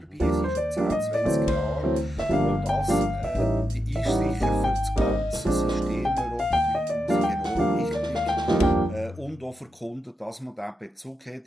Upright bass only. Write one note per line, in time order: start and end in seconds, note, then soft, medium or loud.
0.20 0.86 D#2 medium
0.90 1.23 A2 medium
1.25 2.14 D2 medium
2.17 2.29 F#1 medium
2.29 3.19 G1 medium
3.22 3.34 A#1 medium
3.35 4.37 A1 medium
4.40 5.29 G#1 medium
5.34 5.45 B1 medium
5.46 6.47 A#1 medium
6.50 7.52 D#2 medium
7.55 8.57 D#2 medium
8.60 8.81 D#2 medium